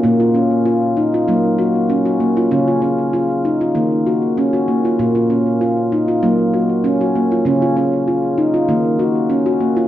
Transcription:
<<
  \new Staff \with { instrumentName = "Handpan" } { \time 4/4 \key bes \minor \tempo 4 = 97 bes16 f'16 des'8 f'8 ees'16 f'16 bes8 ges'8 des'16 ges'16 bes16 f'16 | des'16 f'16 des'8 f'8 ees'16 f'16 bes8 ges'8 des'16 ges'16 bes16 f'16 | bes16 f'16 des'8 f'8 ees'16 f'16 bes8 ges'8 des'16 ges'16 bes16 f'16 | des'16 f'16 des'8 f'8 ees'16 f'16 bes8 ges'8 des'16 ges'16 bes16 f'16 | }
  \new Staff \with { instrumentName = "Handpan" } { \clef bass \time 4/4 \key bes \minor bes,2 ges2 | des2 ees2 | bes,2 ges2 | des2 ees2 | }
>>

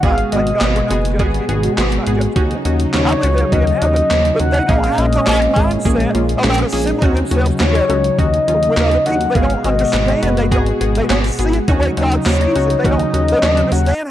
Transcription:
<<
  \new Staff \with { instrumentName = "Soft synth lead" } { \time 4/4 \key ees \minor \tempo 4 = 103 f''8 ees''4. r2 | r4 des''4 ees''4. ges''8 | f''8 ees''4. r2 | r4 des''4 ees''4. ges''8 |
f''8 ees''4. r2 | r4 des''4 ees''4. ges''8 | }
  \new Staff \with { instrumentName = "Synth pluck" } { \time 4/4 \key ees \minor <ces' ges' aes'>8 <ces' ges' aes'>8 <ces' ges' ces''>8 <ces' ges' aes'>8 <ces' ges' aes'>8 <ces' ges' aes'>8 <ces' ges' aes'>8 <ces' ges' aes'>8 | <des' ees' ges'>8 <des' ees' ges'>8 <des' ees' ges'>8 <des' ees' ges'>8 <des' ees' ges'>8 <des' ees' ges'>8 <des' ees' ges'>8 <des' ees' ges'>8 | <bes des' aes'>8 <bes des' aes'>8 <bes des' aes'>8 <bes des' aes'>8 <bes des' aes'>8 <bes des' f'>8 <bes des' aes'>8 <bes des' aes'>8 | <des' ees' ges'>8 <des' ees' ges'>8 <des' ees' ges'>8 <des' ees' ges'>8 <des' ees' ges'>8 <des' ees' f'>8 <des' ees' ges'>8 <des' ees' ges'>8 |
<ces' ges' aes'>8 <ces' ges' aes'>8 <ces' ges' aes'>8 <ces' ges' ces''>8 <ces' ges' aes'>8 <ces' ges' aes'>8 <ces' ges' aes'>8 <ces' ges' aes'>8 | <des' ees' ges'>8 <des' ees' ges'>8 <des' ees' ges'>8 <des' ees' ges'>8 <des' ees' ges'>8 <des' ees' ges'>8 <des' ees' ges'>8 <des' ees' ges'>8 | }
  \new Staff \with { instrumentName = "Analog synth pad" } { \clef bass \time 4/4 \key ees \minor <ces aes ges'>1 | <des ges ees'>1 | <bes, aes des'>1 | <des ges ees'>1 |
<ces aes ges'>1 | <des ges ees'>1 | }
  \new Staff \with { instrumentName = "Analog synth bass" } { \clef bass \time 4/4 \key ees \minor aes,,8 aes,,8 aes,,8 ges,,8 aes,,8 aes,,8 aes,,8 aes,,8 | ees,8 ees,8 ees,8 des,8 ees,8 ees,8 ees,8 ees,8 | bes,,8 bes,,8 bes,,8 aes,,8 bes,,8 bes,,8 bes,,8 bes,,8 | ees,8 ees,8 ees,8 des,8 ees,8 ees,8 ees,8 ees,8 |
aes,,8 aes,,8 aes,,8 ges,,8 aes,,8 aes,,8 aes,,8 aes,,8 | ees,8 ees,8 ees,8 des,8 ees,8 ees,8 ees,8 ees,8 | }
  \new DrumStaff \with { instrumentName = "Drums" } \drummode { \time 4/4 <hh bd>16 hh16 hh16 hh16 <hc hh sn>16 hh16 hh16 hh16 <hh bd>16 hh16 hh16 hh16 <hc hh sn>16 hh16 hh16 hh16 | <hh bd>16 hh16 hh16 hh16 <hc hh sn>16 hh16 hh16 hh16 <hh bd>16 hh16 hh16 hh16 <hc hh sn>16 hh16 hh16 hh16 | <hh bd>16 hh16 hh16 hh16 <hc hh sn>16 hh16 <hh bd>16 hh16 <hh bd>16 hh16 hh16 hh16 <hc hh sn>16 hh16 hho16 hh16 | <hh bd>16 hh16 hh16 hh16 <hc hh sn>16 hh16 hh16 hh16 <hh bd>16 hh16 hh16 hh16 <hc hh sn>16 hh16 hh16 hh16 |
<hh bd>16 hh16 hh16 hh16 <hc hh sn>16 hh16 hh16 hh16 <hh bd>16 hh16 hh16 hh16 <hc hh sn>16 hh16 hh16 hh16 | <hh bd>16 hh16 hh16 hh16 <hc hh sn>16 hh16 hh16 hh16 <hh bd>16 hh16 hh16 hh16 <hc hh sn>16 hh16 hh16 hh16 | }
>>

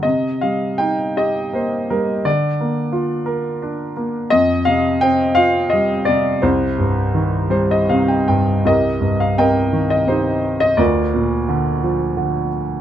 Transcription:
<<
  \new Staff \with { instrumentName = "Grand piano" } { \time 3/4 \key c \minor \tempo 4 = 84 << { r2. | r2. | r2. | r4. c''16 ees''16 f''16 g''16 g''8 |
<g' bes'>4 <bes' ees''>4 <ees' g'>4 | <f' bes'>2~ <f' bes'>8 r8 | } \\ { ees''8 f''8 g''8 ees''8 c''8 bes'8 | d''2~ d''8 r8 | ees''8 f''8 g''8 f''8 ees''8 d''8 | c''2 r4 |
ees''8. f''16 g''8. ees''16 c''8. ees''16 | d''2~ d''8 r8 | } >> }
  \new Staff \with { instrumentName = "Grand piano" } { \clef bass \time 3/4 \key c \minor c8 g8 ees'8 g'8 bes8 g8 | d8 bes8 f'8 bes'8 d'8 bes8 | f,8 c8 c'8 f'8 g8 c8 | c,8 g,8 ees8 g8 c8 g,8 |
c,8 g,8 c8 ees8 c4 | d,8 bes,8 d8 f8 d4 | }
>>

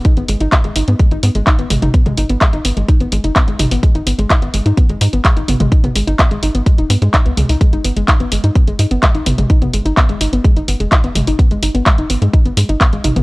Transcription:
<<
  \new Staff \with { instrumentName = "Synth arpeggio sound" } { \time 4/4 \key gis \phrygian \tempo 4 = 127 dis'16 b16 gis16 dis'16 b16 gis16 dis'16 b16 gis16 dis'16 b16 gis16 dis'16 b16 gis16 dis'16 | b16 gis16 dis'16 b16 gis16 dis'16 b16 gis16 dis'16 b16 gis16 dis'16 b16 gis16 dis'16 b16 | gis16 dis'16 b16 gis16 dis'16 b16 gis16 dis'16 b16 gis16 dis'16 b16 gis16 dis'16 b16 gis16 | dis'16 b16 gis16 dis'16 b16 gis16 dis'16 b16 gis16 dis'16 b16 gis16 dis'16 b16 gis16 dis'16 |
gis16 dis'16 b16 gis16 dis'16 b16 gis16 dis'16 b16 gis16 dis'16 b16 gis16 dis'16 b16 gis16 | dis'16 b16 gis16 dis'16 b16 gis16 dis'16 b16 gis16 dis'16 b16 gis16 dis'16 b16 gis16 dis'16 | b16 gis16 dis'16 b16 gis16 dis'16 b16 gis16 dis'16 b16 gis16 dis'16 b16 gis16 dis'16 b16 | }
  \new Staff \with { instrumentName = "Analog synth bass" } { \clef bass \time 4/4 \key gis \phrygian r16 gis,,16 gis,,16 gis,,16 r16 gis,,16 gis,,16 gis,16 r16 gis,,16 gis,16 gis,,16 r16 gis,,16 gis,,16 gis,,16 | r16 gis,,16 gis,,16 gis,,16 r16 gis,,16 gis,,16 gis,,16 r16 gis,,16 gis,,16 fis,,16 r16 gis,,16 gis,,16 gis,,16 | r16 gis,,16 gis,,16 gis,,16 r16 gis,,16 gis,,16 gis,16 r16 gis,,16 gis,16 gis,,16 r16 gis,,16 gis,,16 gis,,16 | r16 gis,,16 gis,,16 gis,,16 r16 gis,,16 gis,,16 gis,,16 r16 dis,,16 gis,16 gis,16 r16 cis,16 cis,16 cis,16 |
r16 gis,,16 gis,,16 gis,,16 r16 gis,,16 gis,,16 gis,16 r16 gis,,16 gis,16 gis,,16 r16 a,,16 a,,16 a,,16 | r16 gis,,16 gis,,16 gis,,16 r16 gis,,16 gis,,16 gis,,16 r16 gis,,16 gis,,16 fis,,16 r16 gis,,16 gis,,16 gis,,16 | r16 gis,,16 gis,,16 gis,,16 r16 gis,,16 gis,,16 gis,16 r16 gis,,16 gis,16 gis,,16 r16 a,,16 a,,16 a,,16 | }
  \new DrumStaff \with { instrumentName = "Drums" } \drummode { \time 4/4 <hh bd>16 hh16 hho16 hh16 <hc hh bd>16 hh16 hho16 hh16 <hh bd>16 hh16 hho16 hh16 <hc hh bd>16 hh16 <hho toml>16 <hh toml>16 | <hh bd>16 <hh toml>16 hho16 hh16 <hc hh bd>16 hh16 hho16 hh16 <hh bd>16 hh16 hho16 hh16 <hc hh bd>16 hh16 <hho toml>16 hho16 | <hh bd>16 hh16 hho16 hh16 <hc hh bd>16 hh16 hho16 hh16 <hh bd>16 hh16 hho16 hh16 <hc hh bd>16 hh16 <hho toml>16 <hh toml>16 | <hh bd>16 <hh toml>16 hho16 hh16 <hc hh bd>16 hh16 hho16 hh16 <hh bd>16 hh16 hho16 hh16 <hc hh bd>16 hh16 <hho toml>16 hho16 |
<hh bd>16 hh16 hho16 hh16 <hc hh bd>16 hh16 hho16 hh16 <hh bd>16 hh16 hho16 hh16 <hc hh bd>16 hh16 <hho toml>16 <hh toml>16 | <hh bd>16 <hh toml>16 hho16 hh16 <hc hh bd>16 hh16 hho16 hh16 <hh bd>16 hh16 hho16 hh16 <hc hh bd>16 hh16 <hho toml>16 hho16 | <hh bd>16 hh16 hho16 hh16 <hc hh bd>16 hh16 hho16 hh16 <hh bd>16 hh16 hho16 hh16 <hc hh bd>16 hh16 <hho toml>16 <hh toml>16 | }
>>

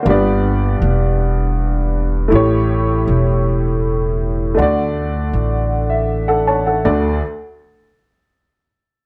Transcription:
<<
  \new Staff \with { instrumentName = "Upright piano" } { \time 6/8 \key d \major \tempo 4. = 53 << { r2. | r2. | r4. r16 e''8 <a' fis''>16 <cis'' a''>16 <a' fis''>16~ | <a' fis''>16 r2 r8. | } \\ { <bes b d' g' d''>2. | <a e' g' cis''>2. | <a d' fis' d''>2. | <a d' fis' d''>8 r2 r8 | } >> }
  \new Staff \with { instrumentName = "Upright piano" } { \clef bass \time 6/8 \key d \major g,4. r4. | a,4. r4. | d4. r4. | d,8 r2 r8 | }
  \new Staff \with { instrumentName = "Upright bass" } { \clef bass \time 6/8 \key d \major g,,4 e,,2 | a,,4 e,,2 | d,4 a,,2 | d,8 r2 r8 | }
>>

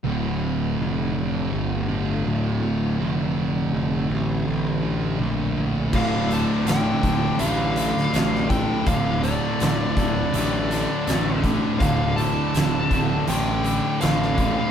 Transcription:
<<
  \new Staff \with { instrumentName = "Lead electric guitar" } { \time 4/4 \key d \minor \tempo 4 = 82 r1 | r1 | f''8 a''8 g''4 f''4. g''8 | f''8 d''4 d''2 r8 |
f''8 a''4. g''4 f''4 | }
  \new Staff \with { instrumentName = "Distorted electric guitar" } { \clef bass \time 4/4 \key d \minor <d, a, d>2.~ <d, a, d>8 <d, a, d>8 | <d, a, d>2.~ <d, a, d>8 <d, a, d>8 | <d, a, d>2.~ <d, a, d>8 <d, a, d>8 | <d, a, d>2.~ <d, a, d>8 <d, a, d>8 |
<d, a, d>2.~ <d, a, d>8 <d, a, d>8 | }
  \new Staff \with { instrumentName = "Distorted electric guitar" } { \clef bass \time 4/4 \key d \minor <d, a, d>2~ <d, a, d>8 <d, a, d>8 <d, a, d>4 | <d, a, d>2~ <d, a, d>8 <d, a, d>8 <d, a, d>4 | <d, a, d>2 <d, a, d>2 | <d, a, d>2 <d, a, d>2 |
<d, a, d>2 <d, a, d>2 | }
  \new Staff \with { instrumentName = "Distorted electric guitar" } { \clef bass \time 4/4 \key d \minor r1 | r1 | <d, a, d>8 <d, a, d>8 <d, a, d>8 <d, a, d>8 <d, a, d>8 <d, a, d>8 <d, a, d>8 <d, a, d>8 | <d, a, d>8 <d, a, d>8 <d, a, d>8 <d, a, d>8 <d, a, d>8 <d, a, d>8 <d, a, d>8 <d, a, d>8 |
<d, a, d>8 <d, a, d>8 <d, a, d>8 <d, a, d>8 <d, a, d>8 <d, a, d>8 <d, a, d>8 <d, a, d>8 | }
  \new Staff \with { instrumentName = "Picked electric bass" } { \clef bass \time 4/4 \key d \minor d,,4 f,,4 g,,4 d,,4 | f,,4 f,,8 a,,8 a,,4 bes,,4 | d,,4 d,,8 d,,8 a,,4 a,,4 | d,,4 d,,8 d,,8 a,,4 a,,4 |
d,,4 d,,8 d,,8 a,,4 a,,4 | }
  \new DrumStaff \with { instrumentName = "Drums" } \drummode { \time 4/4 r4 r4 r4 r4 | r4 r4 r4 r4 | <cymc bd>8 hh8 <hh sn>8 <hh bd>8 hh8 hh16 sn16 <hh sn>16 sn16 <hh bd>8 | <hh bd>8 hh8 <hh sn>8 <hh bd>8 hh8 hh8 <hh sn>8 <hh bd>8 |
<hh bd>8 hh8 <hh sn>8 <hh bd>8 hh8 hh8 <hh sn>16 sn16 <hh bd>8 | }
>>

